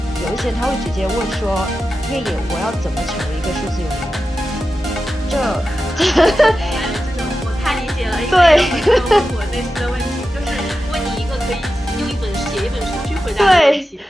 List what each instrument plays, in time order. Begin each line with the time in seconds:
Already playing: analog synth bass D#1, string section D#3 A#3 G4, supersaw synth G3 A#3 D#4 A#4 F5, synth pluck F5
0.04 closed hi-hat
0.16 analog synth bass D#1, supersaw synth G3 A#3 D#4 A#4 F5, synth pluck F5, open hi-hat
0.27 closed hi-hat, high woodblock
0.39 analog synth bass D#1, supersaw synth G3 A#3 D#4 A#4 G5, synth pluck G5, kick, clap, closed hi-hat
0.51 closed hi-hat
0.62 analog synth bass D#1, supersaw synth G3 A#3 D#4 A#4 G5, synth pluck G5, open hi-hat
0.74 closed hi-hat
0.86 analog synth bass D#1, supersaw synth G3 A#3 D#4 A#4 D#5, synth pluck D#5, kick, closed hi-hat
0.98 closed hi-hat
1.09 analog synth bass D#1, supersaw synth G3 A#3 D#4 A#4 F5, synth pluck F5, open hi-hat
1.21 analog synth bass D#1, supersaw synth G3 A#3 D#4 A#4 D#5, synth pluck D#5, closed hi-hat, high woodblock
1.32 analog synth bass D#1, supersaw synth G3 A#3, synth pluck D#5, kick, clap, closed hi-hat
1.44 closed hi-hat
1.56 analog synth bass D#1, supersaw synth G3 A#3 D#4 A#4 F5, synth pluck F5, open hi-hat
1.68 analog synth bass D#1, supersaw synth G3 A#3 D#4 A#4 G5, synth pluck G5, closed hi-hat
1.80 analog synth bass D#1, supersaw synth G3 A#3 D#4 A#4 F5, synth pluck F5, kick, closed hi-hat
1.91 clap, open hi-hat, high woodblock
2.03 analog synth bass D#1, supersaw synth G3 A#3 D#4 A#4 F5, synth pluck F5, open hi-hat
2.15 closed hi-hat
2.26 analog synth bass D#1, supersaw synth G3 A#3 D#4 A#4 G5, synth pluck G5, kick, clap, closed hi-hat
2.38 closed hi-hat, high woodblock
2.50 analog synth bass D#2, supersaw synth G3 A#3 D#4 A#4 G5, synth pluck G5, open hi-hat
2.62 closed hi-hat
2.73 analog synth bass D#1, supersaw synth G#3 C4 D#4 C5 D#5, string section G#3 C4, synth pluck D#5, kick, closed hi-hat
2.97 analog synth bass D#1, supersaw synth G#3 C4 D#4 C5 F5, synth pluck F5, open hi-hat
3.08 analog synth bass D#1, supersaw synth G#3 C4 D#4 C5 D#5, synth pluck D#5, closed hi-hat, high woodblock
3.20 analog synth bass D#1, supersaw synth G#3 C4 D#4 C5 D#5, synth pluck D#5, kick, clap, closed hi-hat
3.32 closed hi-hat
3.44 analog synth bass D#1, supersaw synth G#3 C4 D#4 C5 F5, synth pluck F5, open hi-hat
3.55 analog synth bass D#1, supersaw synth G#3 C4 D#4 C5 G#5, synth pluck G#5, closed hi-hat
3.67 analog synth bass D#1, supersaw synth G#3 C4 D#4 C5 F5, synth pluck F5, kick, closed hi-hat
3.79 closed hi-hat
3.91 analog synth bass D#1, supersaw synth G#3 C4 D#4 C5 F5, synth pluck F5, open hi-hat
4.02 closed hi-hat, high woodblock
4.14 analog synth bass D#1, supersaw synth G#3 C4 D#4 C5 G#5, synth pluck G#5, kick, clap, closed hi-hat
4.26 closed hi-hat
4.37 analog synth bass D#1, supersaw synth G#3 C4 D#4 C5 G#5, synth pluck G#5, open hi-hat
4.49 closed hi-hat
4.61 analog synth bass D#1, supersaw synth G#3 C4 D#4 C5 D#5, synth pluck D#5, kick, closed hi-hat
4.73 closed hi-hat
4.84 analog synth bass D#1, supersaw synth G#3 C4 D#4 C5 F5, synth pluck F5, open hi-hat
4.96 analog synth bass D#1, supersaw synth G#3 C4 D#4 C5 D#5, synth pluck D#5, high woodblock
5.08 analog synth bass D#1, supersaw synth G#3 C4 D#4 C5 D#5, synth pluck D#5, kick, clap, closed hi-hat
5.19 closed hi-hat
5.31 analog synth bass D#1, supersaw synth G#3 C4 D#4 C5 F5, synth pluck F5, open hi-hat
5.43 analog synth bass D#1, supersaw synth G#3 C4 D#4 C5 G#5, synth pluck G#5, closed hi-hat
5.55 analog synth bass D#1, supersaw synth G#3 C4 D#4 C5 F5, synth pluck F5, kick, closed hi-hat
5.66 clap, open hi-hat, high woodblock
5.78 analog synth bass D#1, supersaw synth G#3 C4 D#4 C5 F5, synth pluck F5, open hi-hat
5.90 closed hi-hat
6.01 analog synth bass D#2, supersaw synth G#3 C4 D#4 C5 G#5, synth pluck G#5, kick, clap, closed hi-hat
6.13 closed hi-hat, high woodblock
6.25 analog synth bass D#1, supersaw synth G#3 C4 D#4 C5 G#5, synth pluck G#5, open hi-hat
6.37 closed hi-hat
6.48 analog synth bass D#1, supersaw synth A#3 C4 F4 C5 F5, string section A#3, synth pluck F5, kick, closed hi-hat
6.72 analog synth bass D#1, supersaw synth A#3 C4 F4 C5 G5, synth pluck G5, open hi-hat
6.83 analog synth bass D#1, supersaw synth A#3 C4 F4 C5 F5, synth pluck F5, closed hi-hat, high woodblock
6.95 supersaw synth A#3 C4 F4 C5 F5, synth pluck F5, kick, clap, closed hi-hat
7.07 closed hi-hat
7.19 analog synth bass D#1, supersaw synth A#3 C4 F4 C5 G5, synth pluck G5, open hi-hat
7.30 analog synth bass D#1, supersaw synth A#3 C4 F4 C5 G#5, synth pluck G#5, closed hi-hat
7.42 analog synth bass D#1, supersaw synth A#3 C4 F4 C5 G5, synth pluck G5, kick, closed hi-hat
7.54 closed hi-hat
7.66 analog synth bass D#1, supersaw synth A#3 C4 F4 C5 G5, synth pluck G5, open hi-hat
7.77 closed hi-hat, high woodblock
7.89 analog synth bass D#1, supersaw synth A#3 C4 F4 C5 G#5, synth pluck G#5, kick, clap, closed hi-hat
8.01 closed hi-hat
8.12 analog synth bass D#1, supersaw synth A#3 C4 F4 C5 G#5, synth pluck G#5, open hi-hat
8.24 closed hi-hat
8.36 supersaw synth A#3 C4 F4 F5, synth pluck F5, kick, closed hi-hat
8.48 closed hi-hat
8.59 analog synth bass D#1, supersaw synth A#3 C4 F4 C5 G5, synth pluck G5, open hi-hat
8.71 analog synth bass D#1, supersaw synth A#3 C4 F4 C5 F5, synth pluck F5, closed hi-hat, high woodblock
8.82 analog synth bass D#1, supersaw synth A#3 C4 F4 C5 F5, synth pluck F5, kick, clap, closed hi-hat
8.94 closed hi-hat
9.06 analog synth bass D#1, supersaw synth A#3 C4 F4 C5 G5, synth pluck G5, open hi-hat
9.18 analog synth bass D#1, supersaw synth A#3 C4 F4 C5 G#5, synth pluck G#5, closed hi-hat
9.30 analog synth bass D#1, supersaw synth A#3 C4 F4 C5 G5, synth pluck G5, kick, closed hi-hat
9.41 clap, open hi-hat, high woodblock
9.53 analog synth bass D#1, supersaw synth A#3 C4 F4 C5 G5, synth pluck G5, open hi-hat
9.65 closed hi-hat
9.76 analog synth bass D#1, supersaw synth A#3 C4 F4 C5 G#5, synth pluck G#5, kick, clap, closed hi-hat
9.88 closed hi-hat, high woodblock
10.00 analog synth bass D#2, supersaw synth A#3 C4 F4 C5 G#5, synth pluck G#5, open hi-hat
10.12 closed hi-hat
10.23 analog synth bass D#1, string section D3 G3, supersaw synth G3 A#3 D4 A#4 D5, synth pluck D5, kick, closed hi-hat
10.47 analog synth bass D#1, supersaw synth G3 A#3 D4 A#4 F5, synth pluck F5, open hi-hat
10.58 analog synth bass D#1, supersaw synth G3 A#3 D4 A#4 D5, synth pluck D5, closed hi-hat, high woodblock
10.70 analog synth bass D#1, supersaw synth G3 A#3 D4 A#4 D5, synth pluck D5, kick, clap, closed hi-hat
10.82 closed hi-hat
10.94 analog synth bass D#1, supersaw synth G3 A#3 D4 A#4 F5, synth pluck F5, open hi-hat
11.05 analog synth bass D#1, supersaw synth G3 A#3 D4 A#4 G5, synth pluck G5, closed hi-hat
11.17 analog synth bass D#1, supersaw synth G3 A#3 D4 A#4 F5, synth pluck F5, kick, closed hi-hat
11.29 closed hi-hat
11.40 analog synth bass D#1, supersaw synth G3 A#3 D4 A#4 F5, synth pluck F5, open hi-hat
11.52 closed hi-hat, high woodblock
11.64 analog synth bass D#1, supersaw synth G3 A#3 D4 A#4 G5, synth pluck G5, kick, clap, closed hi-hat
11.76 closed hi-hat
11.87 analog synth bass D#1, supersaw synth G3 A#3 D4 A#4 G5, synth pluck G5, open hi-hat
11.99 closed hi-hat
12.11 analog synth bass D#1, supersaw synth G3 A#3 D4 D5, synth pluck D5, kick, closed hi-hat
12.23 closed hi-hat
12.34 analog synth bass D#1, supersaw synth G3 A#3 D4 A#4 F5, synth pluck F5, open hi-hat
12.46 analog synth bass D#1, supersaw synth G3 A#3 D4 A#4 D5, synth pluck D5, closed hi-hat, high woodblock
12.57 supersaw synth G3 A#3 D4 A#4, synth pluck D5, kick, clap, closed hi-hat
12.69 closed hi-hat
12.81 analog synth bass D#1, supersaw synth G3 A#3 D4 A#4 F5, synth pluck F5, open hi-hat
12.93 analog synth bass D#1, supersaw synth G3 A#3 D4 A#4 G5, synth pluck G5, closed hi-hat
13.05 analog synth bass D#1, supersaw synth G3 A#3 D4 A#4 F5, synth pluck F5, kick, closed hi-hat
13.16 clap, open hi-hat, high woodblock
13.28 open hi-hat
13.40 analog synth bass D#1, supersaw synth G3 A#3 D4 A#4 F5, synth pluck F5, closed hi-hat
13.51 analog synth bass D#1, supersaw synth G3 A#3 D4 A#4 F5, synth pluck F5, kick, snare, clap, closed hi-hat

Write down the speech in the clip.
有一些人他会直接问说。叶叶，我要怎么成为一个数字游民？这这，哎呦，这种我太理解了，因为有很多人问我类似的问题，就是问你一个可以用一本写一本书去回答的问题。